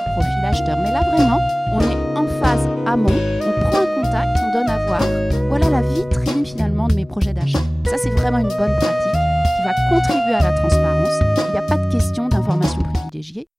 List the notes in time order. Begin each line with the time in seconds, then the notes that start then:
Already playing: F3 F#3 G#4 A#4 F5
0.07 G#1
0.20 C2 F#5, kick, closed hi-hat
0.50 C#2 C#3 B3 D#4 E4 F5, kick, closed hi-hat
0.55 A#4
0.60 F4
0.86 closed hi-hat
1.02 kick
1.17 B1, snare, closed hi-hat
1.49 closed hi-hat
1.67 A#1
1.77 C#2 C#3 B3 D#4 D#5, kick, snare, crash
1.82 A#4
1.88 F4
2.41 C#2 C#3 B3 D#4, kick, crash
2.46 A#4, snare
2.52 F4
2.76 B4
3.06 G#1 G#3 D#4 F#4 C#5, kick, crash
3.10 B4
3.41 D#5, closed hi-hat
3.57 A#1
3.72 snare, closed hi-hat
4.03 B1 F5, closed hi-hat
4.35 F#5, kick, closed hi-hat
4.67 G#1 D#5, closed hi-hat
4.86 snare
4.98 G#1 G#3 D#4 F#4 C#5 D#5, snare, closed hi-hat
5.30 C2 B4, kick, snare, closed hi-hat
5.61 C#2 C#3 B3 F#4, kick, closed hi-hat
5.66 D#5
5.95 closed hi-hat
6.11 B1, kick
6.25 snare, closed hi-hat
6.44 muted fingered electric bass stroke
6.58 D#2, closed hi-hat
6.89 kick, closed hi-hat
7.21 C#2, kick, closed hi-hat
7.40 C#3, snare
7.53 D#2, snare, closed hi-hat
7.85 B4, kick, snare, closed hi-hat
8.04 A#1
8.14 B1 B2 B3 A#4, kick, closed hi-hat
8.19 D#5
8.44 D5
8.50 D#5, closed hi-hat
8.67 C#2
8.80 snare, closed hi-hat
8.99 muted fingered electric bass stroke
9.13 D#2 F5, closed hi-hat
9.45 kick, closed hi-hat
9.64 F#5
9.76 B1, closed hi-hat
9.95 snare
10.08 F5, snare, closed hi-hat
10.40 D2 D#5, kick, snare, closed hi-hat
10.70 D#2 D#3 C#4 F#4, kick, closed hi-hat
10.74 D#5
11.05 closed hi-hat
11.21 G#2, kick
11.35 snare, closed hi-hat
11.53 muted fingered electric bass stroke
11.68 F#2, closed hi-hat
11.99 kick, closed hi-hat
12.31 A#2 A#5, kick, closed hi-hat
12.49 D#3, snare
12.62 D#2 G#5, snare, closed hi-hat
12.80 kick
12.95 F#5, kick, snare, closed hi-hat